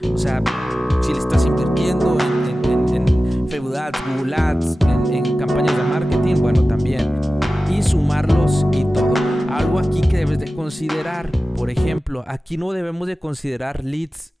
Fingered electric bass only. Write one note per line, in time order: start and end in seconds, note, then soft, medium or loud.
0.03 0.47 A1 medium
0.47 2.12 B1 loud
2.64 3.43 B1 loud
4.38 4.71 E2 loud
4.81 4.99 G1 loud
6.12 6.91 G1 loud
6.99 7.44 D2 medium
7.42 9.08 G1 loud
9.60 10.38 G1 loud
11.34 11.67 B1 medium
11.77 11.95 B1 loud